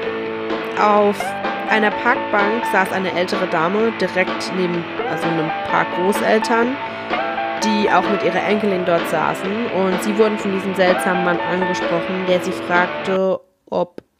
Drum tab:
CC |x-x-x-x-|x-x-x-x-|x-x-x-x-|x-x-x-x-|
SD |--o---o-|--o---o-|--o---o-|--o---o-|
BD |oo--oo--|oo--oo--|oo--oo--|oo--oo--|

CC |x-x-x-x-|x-x-x-x-|x-x-x-x-|
SD |--o---o-|--o---o-|--o---o-|
BD |oo--oo--|oo--oo--|oo--oo--|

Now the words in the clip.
Auf einer Parkbank saß eine ältere Dame direkt neben, also einem Paar Großeltern, die auch mit ihrer Enkelin dort saßen und sie wurden von diesem seltsamen Mann angesprochen, der sie fragte, ob